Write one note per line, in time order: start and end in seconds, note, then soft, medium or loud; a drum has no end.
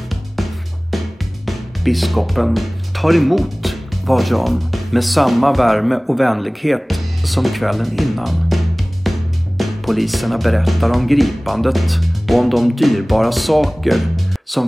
0.11 0.39 G#1 medium
0.11 kick medium
0.11 closed hi-hat medium
0.25 closed hi-hat soft
0.38 1.03 E1 medium
0.38 kick loud
0.38 snare medium
0.38 closed hi-hat medium
0.66 closed hi-hat medium
0.93 snare loud
0.93 closed hi-hat medium
1.21 1.31 F#1 medium
1.21 kick medium
1.21 closed hi-hat medium
1.34 1.48 G#1 medium
1.34 closed hi-hat soft
1.48 1.69 B1 medium
1.48 kick medium
1.48 snare loud
1.48 closed hi-hat medium
1.75 2.19 E2 medium
1.75 kick medium
1.75 closed hi-hat medium
2.02 snare loud
2.02 closed hi-hat medium
2.29 2.51 E1 medium
2.29 kick medium
2.29 closed hi-hat medium
2.56 3.21 F#1 medium
2.56 kick medium
2.56 snare loud
2.56 closed hi-hat medium
2.84 closed hi-hat medium
3.10 snare loud
3.10 closed hi-hat medium
3.38 3.49 G#1 medium
3.38 kick medium
3.38 closed hi-hat medium
3.51 3.62 A1 medium
3.51 closed hi-hat soft
3.64 3.86 C#2 medium
3.64 kick medium
3.64 snare loud
3.64 closed hi-hat medium
3.92 4.36 F#2 medium
3.92 kick medium
3.92 closed hi-hat medium
4.18 snare loud
4.18 closed hi-hat medium
4.33 snare soft
4.46 4.68 E1 medium
4.46 kick medium
4.46 closed hi-hat medium
4.61 closed hi-hat soft
4.73 5.17 F#1 medium
4.73 kick medium
4.73 snare medium
4.73 closed hi-hat medium
5.01 closed hi-hat medium
5.27 snare loud
5.27 closed hi-hat medium
5.40 muted picked electric bass stroke soft
5.55 5.76 A1 medium
5.55 kick medium
5.55 closed hi-hat medium
5.68 closed hi-hat soft
6.90 7.23 E1 loud
6.90 kick loud
6.90 snare loud
6.90 crash loud
7.17 closed hi-hat medium
7.29 7.41 F#1 medium
7.43 7.65 G#1 medium
7.43 snare loud
7.43 closed hi-hat medium
7.71 7.93 A1 medium
7.71 closed hi-hat medium
7.84 closed hi-hat soft
7.98 8.20 B1 loud
7.98 kick medium
7.98 snare loud
7.98 closed hi-hat loud
8.25 8.68 E2 loud
8.25 closed hi-hat medium
8.51 snare loud
8.51 closed hi-hat medium
8.78 9.01 F#1 medium
8.78 kick loud
8.78 closed hi-hat medium
8.93 closed hi-hat soft
9.06 9.38 E1 loud
9.06 kick loud
9.06 snare loud
9.06 closed hi-hat loud
9.33 closed hi-hat medium
9.46 9.57 F#1 loud
9.59 9.81 G#1 medium
9.59 snare loud
9.59 closed hi-hat loud
9.86 10.08 A1 medium
9.86 closed hi-hat medium
10.00 closed hi-hat medium
10.13 10.35 B1 medium
10.13 kick loud
10.13 snare loud
10.13 closed hi-hat loud
10.39 10.83 E2 loud
10.39 closed hi-hat medium
10.66 snare loud
10.66 closed hi-hat medium
10.80 snare soft
10.94 11.21 B1 medium
10.94 kick medium
10.94 closed hi-hat medium
11.20 11.53 C#2 loud
11.20 kick loud
11.20 snare loud
11.20 closed hi-hat medium
11.48 closed hi-hat medium
11.60 11.72 D#2 medium
11.74 12.07 E2 loud
11.74 snare loud
11.74 closed hi-hat medium
12.02 closed hi-hat medium
12.15 12.26 G#2 loud
12.15 closed hi-hat medium
12.28 12.50 G#1 medium
12.28 kick loud
12.28 snare loud
12.28 closed hi-hat loud
12.55 12.99 C#3 loud
12.55 closed hi-hat medium
12.82 snare loud
12.82 closed hi-hat medium
13.09 13.31 B1 medium
13.09 kick loud
13.09 closed hi-hat medium
13.24 closed hi-hat soft
13.36 13.69 C#2 loud
13.36 kick loud
13.36 snare loud
13.36 closed hi-hat medium
13.64 kick medium
13.64 closed hi-hat medium
13.77 13.88 D#2 medium
13.90 14.12 E2 medium
13.90 snare loud
13.90 closed hi-hat loud
14.17 14.36 F#2 medium
14.17 closed hi-hat medium
14.31 closed hi-hat soft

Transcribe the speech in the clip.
Biskopen tar emot Valjean med samma värme och vänlighet som kvällen innan. Poliserna berättar om gripandet och om de dyrbara saker som